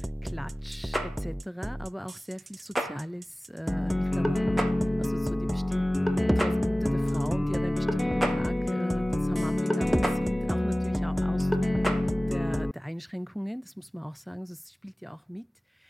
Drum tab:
HH |x-----------x-----------x-----------x-----------x-----------x-----------x-----------x-----------|x-----------o-----------x---x---x---x--x--x--x--x-----------x-----------x-----------x-----x-----|x-----------x-----------x-----------x-----------x-----------x-----------x-----------x-----------|x-----------x-----------x-----------x-----------x-----------x-----------x-----------x--x--x--x--|
CP |------------------------------------------------x-----------------------------------------------|------------------------------------------------x-----------------------------------------------|------------------------------------------------x-----------------------------------------------|------------------------------------------------x-----------------------------------------------|
SD |------------------------------------------------------------------------------------------------|------------------------------------------------------------------------------------------------|------------------------------r-----------------------------------------------------------------|------------------------------r-----------------------------------------------------------------|
BD |------------------------------------------------------------------------------------------------|------------------------------------------------------------------------------------------------|------------------------------------------------------------------------------------------------|------------------------------------------o-----------------------------------------------------|

HH |x-----------x-----------x-----------x-----------x-----------x-----------x-----------x-----------|x-----------o-----------x---x---x---x--x--x--x--x-----------x-----------x-----------x-----x-----|x-----------x-----------x-----------x-----------x-----------x-----------x-----------x-----------|
CP |------------------------------------------------x-----------------------------------------------|------------------------------------------------x-----------------------------------------------|------------------------------------------------x-----------------------------------------------|
SD |------------------------------r-----------------------------------------------------------------|------------------------------r-----------------------------------------------------------------|------------------------------r-----------------------------------------------------------------|
BD |------------------------------------------------------------------------------------------------|------------------------------------------o-----------------------------------------------------|------------------------------------------------------------------------------------------------|